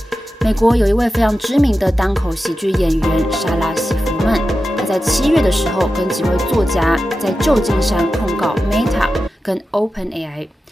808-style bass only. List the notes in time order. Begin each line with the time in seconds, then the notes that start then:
0.41 D#1
0.70 G#1
1.58 A#1
1.87 A#1
2.74 D#1
3.03 G#1
3.91 G1
4.20 D#1
5.07 D#1
5.36 G#1
6.24 A#1
6.53 A#1
7.40 D#1
7.69 G#1
8.57 G1
8.86 D#1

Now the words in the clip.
美国有一位非常知名的单口喜剧演员莎拉·西弗曼，他在七月的时候跟几位作家在旧金山控告 Meta 跟 OpenAI，